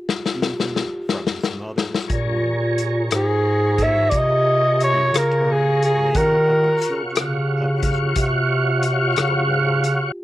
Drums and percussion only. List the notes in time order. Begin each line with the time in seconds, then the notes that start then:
0.09 snare
0.26 snare
0.42 snare
0.60 snare
0.76 snare
1.09 snare
1.27 snare
1.43 snare
1.78 snare
1.95 snare
2.10 kick, closed hi-hat
2.78 closed hi-hat
3.11 cross-stick, closed hi-hat
3.78 kick, closed hi-hat
4.11 kick, closed hi-hat
4.80 closed hi-hat
5.14 cross-stick, closed hi-hat
5.82 closed hi-hat
6.15 kick, closed hi-hat
6.82 closed hi-hat
7.15 cross-stick, closed hi-hat
7.83 kick, closed hi-hat
8.16 kick, closed hi-hat
8.83 closed hi-hat
9.16 cross-stick, closed hi-hat
9.84 closed hi-hat